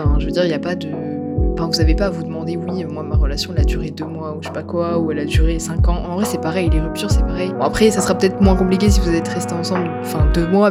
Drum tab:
CP |--x---x-|-xx---x-|--x---x-|
BD |o--oo--o|o---oo-o|o--oo--o|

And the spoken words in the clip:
Hein. Je veux dire, il n'y a pas de. Enfin, vous n'avez pas à vous demander, oui, moi, ma relation, elle a duré deux mois ou je sais pas quoi, ou elle a duré cinq ans. En vrai, c'est pareil, les ruptures, c'est pareil. Bon, après, ça sera peut-être moins compliqué si vous êtes restés ensemble, enfin, deux mois,